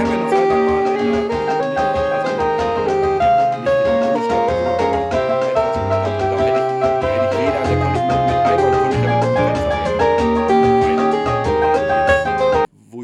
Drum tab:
RD |x-xxx-xxx-xxx-xx|x-xxx-xxx-xxx-xx|x-xxx-xxx-xxx-xx|----------------|
HH |----------------|----------------|----------------|x-xxx-xxx-xxxxxx|
SD |r-r--r-r-r-r--r-|r-r--r-r-r-r--r-|r-r--r-r-r-r--r-|r--r-r-r--r-r--r|
BD |o--oo--oo--oo--o|o--oo--oo--oo--o|o--oo--oo--oo--o|o--oo--oo--oo--o|

RD |----------------|
HH |xxxxx-xxx-x-xxx-|
SD |r--r-r-r--r-r--r|
BD |o--oo--oo--oo--o|